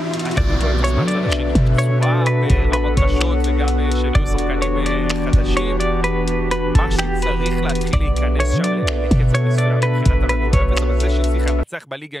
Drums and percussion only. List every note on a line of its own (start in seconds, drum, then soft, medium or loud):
0.14 closed hi-hat medium
0.19 closed hi-hat medium
0.25 closed hi-hat medium
0.31 closed hi-hat soft
0.37 kick loud
0.37 closed hi-hat medium
0.61 closed hi-hat medium
0.84 closed hi-hat medium
1.08 closed hi-hat medium
1.32 finger snap loud
1.32 closed hi-hat medium
1.55 kick loud
1.55 closed hi-hat medium
1.79 closed hi-hat medium
2.03 closed hi-hat medium
2.26 closed hi-hat medium
2.50 kick loud
2.50 closed hi-hat medium
2.73 closed hi-hat medium
2.97 kick medium
2.97 closed hi-hat medium
3.21 finger snap loud
3.21 closed hi-hat medium
3.44 closed hi-hat medium
3.68 closed hi-hat medium
3.92 closed hi-hat medium
4.15 kick loud
4.15 closed hi-hat medium
4.38 closed hi-hat medium
4.62 closed hi-hat medium
4.86 closed hi-hat medium
5.09 finger snap loud
5.09 closed hi-hat medium
5.33 kick medium
5.33 closed hi-hat medium
5.57 closed hi-hat medium
5.80 closed hi-hat medium
6.04 closed hi-hat medium
6.28 closed hi-hat medium
6.51 closed hi-hat medium
6.75 kick medium
6.75 closed hi-hat medium
6.99 finger snap loud
6.99 closed hi-hat medium
7.22 closed hi-hat medium
7.46 closed hi-hat medium
7.69 closed hi-hat medium
7.75 closed hi-hat medium
7.81 closed hi-hat medium
7.87 closed hi-hat soft
7.93 kick loud
7.93 closed hi-hat medium
8.16 closed hi-hat medium
8.40 closed hi-hat medium
8.64 closed hi-hat medium
8.87 finger snap loud
8.87 closed hi-hat medium
9.11 kick loud
9.11 closed hi-hat medium
9.35 closed hi-hat medium
9.58 closed hi-hat medium
9.82 closed hi-hat medium
10.05 kick medium
10.05 closed hi-hat medium
10.29 closed hi-hat medium
10.53 kick medium
10.53 closed hi-hat medium
10.77 finger snap loud
10.77 closed hi-hat medium
11.00 closed hi-hat medium
11.24 closed hi-hat medium
11.48 closed hi-hat medium